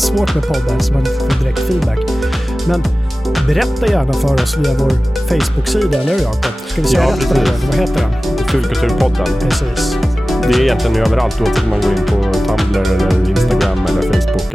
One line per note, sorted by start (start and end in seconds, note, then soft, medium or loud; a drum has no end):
0.00 0.14 A1 medium
0.00 6.91 G3 medium
0.00 0.18 A3 medium
0.00 6.91 C4 medium
0.00 0.18 C4 medium
0.00 0.18 G4 medium
0.00 6.91 A4 medium
0.00 2.81 B4 medium
0.00 0.18 B4 loud
0.00 closed hi-hat medium
0.00 open hi-hat loud
0.17 0.26 C2 medium
0.17 closed hi-hat soft
0.27 kick loud
0.27 snare loud
0.27 clap loud
0.27 closed hi-hat medium
0.43 0.52 B4 medium
0.43 closed hi-hat medium
0.54 1.01 A1 medium
0.54 0.94 B4 medium
0.54 closed hi-hat medium
0.54 open hi-hat loud
0.68 1.16 A3 medium
0.68 1.16 C4 medium
0.68 1.17 G4 medium
0.68 1.17 B4 loud
0.68 closed hi-hat medium
0.80 kick loud
0.80 closed hi-hat medium
1.05 1.52 A1 loud
1.05 1.54 B4 medium
1.05 closed hi-hat medium
1.05 open hi-hat medium
1.20 1.32 A3 medium
1.20 1.32 C4 medium
1.20 1.32 G4 medium
1.20 1.32 B4 medium
1.20 closed hi-hat medium
1.30 kick loud
1.30 snare loud
1.30 clap loud
1.30 closed hi-hat medium
1.56 1.68 A1 loud
1.56 1.79 A3 medium
1.56 1.79 C4 medium
1.56 1.79 G4 medium
1.56 1.79 B4 loud
1.56 1.79 B4 medium
1.56 snare loud
1.56 clap soft
1.56 closed hi-hat medium
1.56 open hi-hat loud
1.71 1.80 A1 medium
1.71 snare soft
1.71 closed hi-hat medium
1.82 kick loud
1.82 closed hi-hat medium
1.97 2.18 A4 medium
2.08 2.19 A1 medium
2.08 2.23 A3 medium
2.08 2.23 C4 medium
2.08 2.23 G4 medium
2.08 2.23 B4 loud
2.08 closed hi-hat medium
2.08 open hi-hat medium
2.22 2.31 C2 medium
2.22 2.30 B4 medium
2.22 closed hi-hat medium
2.33 2.43 B4 medium
2.33 kick medium
2.33 snare loud
2.33 clap loud
2.33 closed hi-hat medium
2.48 2.60 A3 medium
2.48 2.60 C4 medium
2.48 2.60 G4 medium
2.48 2.60 B4 loud
2.48 closed hi-hat medium
2.59 3.06 A1 medium
2.59 snare soft
2.59 closed hi-hat medium
2.59 open hi-hat loud
2.74 closed hi-hat medium
2.84 kick loud
2.84 closed hi-hat medium
3.10 3.57 A1 medium
3.10 closed hi-hat medium
3.10 open hi-hat medium
3.25 3.59 A3 medium
3.25 3.59 C4 medium
3.25 3.59 G4 medium
3.25 3.59 B4 medium
3.25 closed hi-hat medium
3.36 kick loud
3.36 snare loud
3.36 clap loud
3.36 closed hi-hat medium
3.51 snare soft
3.61 3.73 A1 loud
3.61 4.10 A3 medium
3.61 4.10 C4 medium
3.61 4.10 G4 medium
3.61 4.11 B4 medium
3.61 closed hi-hat medium
3.61 open hi-hat loud
3.76 3.85 A1 medium
3.76 closed hi-hat medium
3.87 kick loud
3.87 clap soft
3.87 closed hi-hat medium
4.13 4.24 A1 medium
4.13 4.28 A3 medium
4.13 4.28 C4 medium
4.13 4.28 G4 medium
4.13 4.29 B4 loud
4.13 closed hi-hat medium
4.13 open hi-hat medium
4.28 4.36 C2 medium
4.28 closed hi-hat medium
4.39 kick loud
4.39 snare loud
4.39 clap loud
4.39 closed hi-hat medium
4.53 4.62 B4 medium
4.53 closed hi-hat medium
4.64 5.11 A1 medium
4.64 5.05 B4 medium
4.64 closed hi-hat medium
4.64 open hi-hat loud
4.79 5.27 A3 medium
4.79 5.27 C4 medium
4.79 5.27 G4 medium
4.79 5.27 B4 loud
4.79 closed hi-hat medium
4.90 kick loud
4.90 closed hi-hat medium
5.05 closed hi-hat soft
5.16 5.63 A1 loud
5.16 5.65 B4 medium
5.16 closed hi-hat medium
5.16 open hi-hat loud
5.30 5.42 A3 medium
5.30 5.42 C4 medium
5.30 5.42 G4 medium
5.30 5.42 B4 medium
5.30 closed hi-hat medium
5.41 kick loud
5.41 snare loud
5.41 clap loud
5.41 closed hi-hat medium
5.67 5.78 A1 loud
5.67 5.89 A3 medium
5.67 5.89 C4 medium
5.67 5.89 G4 medium
5.67 5.90 B4 medium
5.67 clap soft
5.67 open hi-hat loud
5.81 5.90 A1 medium
5.81 5.90 A4 medium
5.81 closed hi-hat medium
5.92 6.02 D5 medium
5.92 snare medium
5.92 closed hi-hat medium
6.00 snare medium
6.00 closed hi-hat medium
6.06 6.14 D5 medium
6.06 snare medium
6.06 closed hi-hat medium
6.13 snare medium
6.13 closed hi-hat medium
6.18 6.29 A1 medium
6.18 closed hi-hat medium
6.18 open hi-hat medium
6.33 6.41 C2 medium
6.33 closed hi-hat medium
6.44 snare loud
6.44 clap loud
6.44 closed hi-hat medium
6.58 closed hi-hat medium
6.69 6.85 E1 medium
6.69 snare soft
6.69 closed hi-hat medium
6.69 open hi-hat medium
6.84 6.92 G1 medium
6.84 6.94 A3 medium
6.84 6.94 C4 medium
6.84 6.94 G4 medium
6.84 6.94 B4 loud
6.84 closed hi-hat medium
6.94 7.29 E3 loud
6.94 7.29 G3 medium
6.94 14.50 G3 medium
6.94 7.00 D4 medium
6.94 7.30 D4 medium
6.94 14.50 E4 medium
6.94 14.50 F#4 medium
6.94 7.30 F#4 loud
6.94 14.50 D5 medium
6.94 kick loud
6.94 closed hi-hat medium
6.94 crash loud
6.94 impact medium
7.10 closed hi-hat soft
7.20 7.68 E1 loud
7.20 7.28 E4 loud
7.20 closed hi-hat medium
7.20 open hi-hat loud
7.35 7.69 E3 medium
7.35 7.69 G3 medium
7.35 7.69 D4 medium
7.35 7.39 F#4 medium
7.35 7.70 F#4 medium
7.35 closed hi-hat medium
7.46 kick loud
7.46 snare loud
7.46 clap loud
7.46 closed hi-hat medium
7.61 7.65 G4 loud
7.61 snare soft
7.72 7.83 E1 loud
7.72 8.21 E3 medium
7.72 8.21 G3 medium
7.72 7.77 D4 medium
7.72 8.21 D4 medium
7.72 8.21 F#4 medium
7.72 closed hi-hat medium
7.72 open hi-hat medium
7.86 7.95 E1 medium
7.86 closed hi-hat medium
7.97 8.05 E4 loud
7.97 kick loud
7.97 clap soft
7.97 closed hi-hat medium
8.12 8.16 F#4 medium
8.23 8.34 E1 medium
8.23 8.38 E3 medium
8.23 8.39 G3 medium
8.23 8.39 D4 medium
8.23 8.39 F#4 loud
8.23 closed hi-hat medium
8.23 open hi-hat loud
8.38 8.46 G1 medium
8.38 8.42 G4 loud
8.38 closed hi-hat medium
8.49 8.54 D4 medium
8.49 kick loud
8.49 snare loud
8.49 clap loud
8.49 closed hi-hat medium
8.64 8.72 B4 medium
8.64 closed hi-hat medium
8.75 8.91 B1 medium
8.75 8.82 E4 loud
8.75 9.15 B4 medium
8.75 closed hi-hat medium
8.75 open hi-hat medium
8.89 8.98 D1 medium
8.89 9.37 E3 medium
8.89 9.37 G3 medium
8.89 9.37 D4 medium
8.89 8.93 F#4 medium
8.89 9.37 F#4 loud
8.89 closed hi-hat medium
9.00 kick loud
9.00 closed hi-hat medium
9.15 9.19 G4 loud
9.15 closed hi-hat soft
9.26 9.73 E1 loud
9.26 9.31 D4 medium
9.26 9.75 B4 medium
9.26 closed hi-hat medium
9.26 open hi-hat loud
9.40 9.52 E3 medium
9.40 9.53 G3 medium
9.40 9.53 D4 medium
9.40 9.53 F#4 medium
9.40 closed hi-hat medium
9.52 9.59 E4 loud
9.52 kick loud
9.52 snare loud
9.52 clap loud
9.52 closed hi-hat medium
9.66 9.70 F#4 medium
9.77 9.88 E1 loud
9.77 9.99 E3 medium
9.77 10.00 G3 medium
9.77 10.00 D4 medium
9.77 10.00 F#4 loud
9.77 9.99 B4 medium
9.77 snare loud
9.77 clap soft
9.77 closed hi-hat medium
9.77 open hi-hat loud
9.92 10.00 E1 medium
9.92 9.96 G4 medium
9.92 snare soft
9.92 closed hi-hat medium
10.03 10.08 D4 medium
10.03 kick loud
10.03 closed hi-hat medium
10.17 10.39 A4 medium
10.28 10.39 E1 medium
10.28 10.44 E3 loud
10.28 10.44 G3 medium
10.28 10.44 D4 medium
10.28 10.36 E4 loud
10.28 10.44 F#4 loud
10.28 closed hi-hat medium
10.28 open hi-hat loud
10.43 10.51 G1 medium
10.43 10.47 F#4 medium
10.43 10.50 B4 medium
10.43 closed hi-hat medium
10.54 10.63 B4 medium
10.54 kick loud
10.54 snare loud
10.54 clap loud
10.54 closed hi-hat medium
10.68 10.81 E3 loud
10.68 10.81 G3 medium
10.68 10.81 D4 medium
10.68 10.81 F#4 loud
10.68 10.73 G4 loud
10.68 closed hi-hat medium
10.79 10.96 B1 medium
10.79 10.85 D4 medium
10.79 snare soft
10.79 closed hi-hat medium
10.79 open hi-hat medium
10.94 11.03 D1 loud
10.94 closed hi-hat medium
11.05 11.13 E4 loud
11.05 kick loud
11.05 closed hi-hat medium
11.20 11.24 F#4 medium
11.20 closed hi-hat soft
11.31 11.78 E1 medium
11.31 closed hi-hat medium
11.31 open hi-hat loud
11.45 11.80 E3 medium
11.45 11.80 G3 medium
11.45 11.80 D4 medium
11.45 11.80 F#4 medium
11.45 11.50 G4 loud
11.45 closed hi-hat medium
11.56 11.62 D4 medium
11.56 kick loud
11.56 snare loud
11.56 clap loud
11.56 closed hi-hat medium
11.71 snare medium
11.82 11.93 E1 loud
11.82 12.31 E3 medium
11.82 12.31 G3 medium
11.82 12.31 D4 medium
11.82 11.90 E4 loud
11.82 12.31 F#4 medium
11.82 closed hi-hat medium
11.82 open hi-hat loud
11.97 12.05 E1 medium
11.97 12.01 F#4 medium
11.97 closed hi-hat medium
12.08 kick loud
12.08 clap soft
12.08 closed hi-hat medium
12.23 12.26 G4 loud
12.33 12.45 E1 medium
12.33 12.49 E3 medium
12.33 12.49 G3 medium
12.33 12.39 D4 medium
12.33 12.49 D4 medium
12.33 12.49 F#4 loud
12.33 closed hi-hat medium
12.33 open hi-hat loud
12.48 12.57 G1 medium
12.48 closed hi-hat medium
12.59 12.67 E4 loud
12.59 kick loud
12.59 snare loud
12.59 clap loud
12.59 closed hi-hat medium
12.59 closed hi-hat loud
12.74 12.78 F#4 medium
12.74 12.83 B4 loud
12.74 closed hi-hat medium
12.85 13.01 B1 medium
12.85 13.25 B4 medium
12.85 closed hi-hat medium
12.85 open hi-hat medium
12.99 13.08 D1 medium
12.99 13.47 E3 medium
12.99 13.47 G3 medium
12.99 13.47 D4 medium
12.99 13.47 F#4 loud
12.99 13.03 G4 loud
12.99 closed hi-hat medium
13.11 13.16 D4 medium
13.11 kick loud
13.11 closed hi-hat medium
13.25 closed hi-hat soft
13.36 13.83 E1 medium
13.36 13.44 E4 loud
13.36 13.85 B4 medium
13.36 closed hi-hat medium
13.36 open hi-hat loud
13.50 13.63 E3 medium
13.50 13.63 G3 medium
13.50 13.63 D4 medium
13.50 13.55 F#4 medium
13.50 13.63 F#4 loud
13.50 closed hi-hat medium
13.61 kick loud
13.61 snare loud
13.61 clap loud
13.61 closed hi-hat medium
13.76 13.80 G4 loud
13.87 13.98 E1 loud
13.87 14.10 E3 medium
13.87 14.10 G3 medium
13.87 13.93 D4 medium
13.87 14.10 D4 medium
13.87 14.10 F#4 medium
13.87 clap soft
13.87 closed hi-hat medium
13.87 open hi-hat medium
14.02 14.10 E1 medium
14.02 14.11 A4 medium
14.02 closed hi-hat medium
14.13 14.21 E4 loud
14.13 14.22 D5 medium
14.13 kick loud
14.13 closed hi-hat medium
14.28 14.32 F#4 medium
14.28 14.35 D5 medium
14.39 14.50 E1 medium
14.39 closed hi-hat medium
14.39 open hi-hat loud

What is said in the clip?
svårt med poddar eftersom man inte får direkt feedback. Men berätta gärna för oss via vår Facebook-sida, eller hur Jakob? Ska vi säga Ja, rätt den här precis. gången? Vad heter den? Fulkulturpodden. Precis. Det är egentligen överallt oavsett om man går in på Tumblr eller Instagram eller Facebook